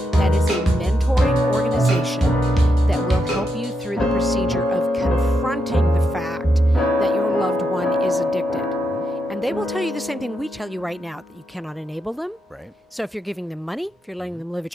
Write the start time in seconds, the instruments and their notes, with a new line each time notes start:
Already playing: grand piano G#3 D#4 F#4 A#4 B4
0.13 fingered electric bass D#2, grand piano G#3 D#4 F#4 A#4, kick, closed hi-hat
0.17 grand piano B4
0.32 closed hi-hat, shaker
0.47 finger snap, cross-stick, closed hi-hat, shaker
0.66 kick, closed hi-hat, shaker
0.83 fingered electric bass C2, closed hi-hat, shaker
1.01 closed hi-hat, shaker
1.17 fingered electric bass B1, grand piano B2 B3 D4 A4 C#5, kick, closed hi-hat
1.36 closed hi-hat
1.52 muted fingered electric bass stroke, closed hi-hat
1.71 grand piano B2 B3 D4, fingered electric bass B2, closed hi-hat
1.75 grand piano A4 E5
1.85 closed hi-hat
1.89 cross-stick
2.07 closed hi-hat
2.21 fingered electric bass B1, grand piano B2 B3 D4, kick, closed hi-hat
2.25 grand piano A4 A#4
2.33 grand piano B4
2.42 cross-stick, closed hi-hat
2.57 fingered electric bass C#2, kick, closed hi-hat
2.77 closed hi-hat
2.92 grand piano B2 B3 D4 A4 B4, closed hi-hat
3.10 fingered electric bass G#1, kick, closed hi-hat
3.26 cross-stick, closed hi-hat
3.46 closed hi-hat
3.63 closed hi-hat
3.81 closed hi-hat
3.96 fingered electric bass A#1, grand piano A#2 A#3 C#4 G#4
4.00 grand piano C5
4.50 grand piano A#2 A#3 C#4 G#4 C#5, muted fingered electric bass stroke
5.00 grand piano A#2 A#3 C#4 G#4
5.04 fingered electric bass C2, grand piano B4
5.11 grand piano C5
5.70 fingered electric bass D#2, grand piano A#2 A#3 C#4 G#4
5.74 grand piano C5
6.44 fingered electric bass D2
6.75 grand piano C#3 B3 D#4 E4 C#5
7.29 grand piano C#3 B3 D#4 E4
7.34 grand piano G#4
7.80 grand piano C#3 B3 D#4 E4 C#5
8.49 grand piano C#3 B3 D#4 E4 B4
8.59 grand piano C#5
9.48 grand piano G#3 D#4
9.56 grand piano F#4 A#4
9.64 grand piano B4